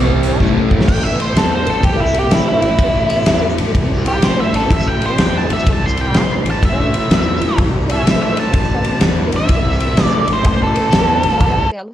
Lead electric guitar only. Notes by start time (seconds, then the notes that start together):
0.88 G5
1.03 E5
1.22 C5
1.38 A4
1.55 C5
1.70 A4
1.85 G4
2.00 E4
2.19 G4
2.33 E4
2.49 E4
4.08 G4
4.24 C5
4.40 E5
4.56 A4
4.73 E5
4.88 G5
5.06 C5
5.21 G5
5.38 A5
5.53 E5
5.73 A5
5.86 C6
6.01 G5
6.17 C6
6.51 A5
6.65 E5
7.92 E5
8.23 E5
8.39 A5
8.54 A5
9.36 E5
10.04 D5
10.33 C5
10.47 C5
10.63 A4